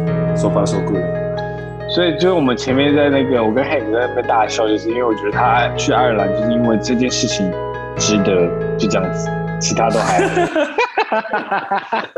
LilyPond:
<<
  \new Staff \with { instrumentName = "Harp" } { \time 3/4 \key b \mixolydian \tempo 4 = 69 << { gis''4. gis''4.~ | gis''4. gis''4.~ | gis''4. gis''4.~ | \key a \lydian gis''4. gis''4. | } \\ { <gis' dis''>16 gis'16 a'16 gis'16 dis''16 gis'8 gis'16 dis''16 gis'16 cis''16 gis'16 | cis''16 gis'16 ais'16 gis'16 cis''16 gis'8 gis'16 cis''16 gis'16 b'16 gis'16 | dis''16 gis'16 a'16 gis'16 dis''16 gis'8 gis'16 dis''16 gis'16 b'16 gis'16 | e''16 gis'16 a'16 gis'16 e''16 gis'8 gis'16 e''16 gis'16 cis''16 gis'16 | } >> }
  \new Staff \with { instrumentName = "Harp" } { \clef bass \time 3/4 \key b \mixolydian <b,, dis'>8. dis'2~ dis'16 | gis,,8. cis'2~ cis'16 | b,,8. dis'2~ dis'16 | \key a \lydian a,,2. | }
>>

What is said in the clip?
，so far so good 了。所以就是我们前面在那个，我跟 Hank 在那边大笑，就是因为我觉得他 去爱尔兰，就是因为这件事情值得，就这样子。其他都还，